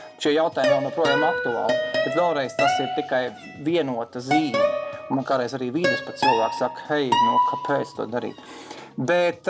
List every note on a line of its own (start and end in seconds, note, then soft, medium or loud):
0.00 0.63 D#5 medium
0.64 0.74 C#5 medium
1.05 1.51 B4 medium
1.51 1.70 A#4 medium
1.69 1.91 D#5 medium
1.94 2.60 E5 medium
2.59 3.44 F#5 medium
3.44 3.83 E5 medium
4.31 4.37 F#5 medium
4.54 5.86 D#5 medium
5.84 5.94 C#5 medium
6.22 6.82 A#5 medium
7.12 8.33 B5 medium
8.33 9.02 A#5 medium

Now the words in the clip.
Šie jautājumi vēl joprojām aktuāli, bet vēlreiz tas ir tikai vienota zīme. Man kādreiz arī vides pat cilvēks saka, hei, nu, kāpēc to darīt? Bet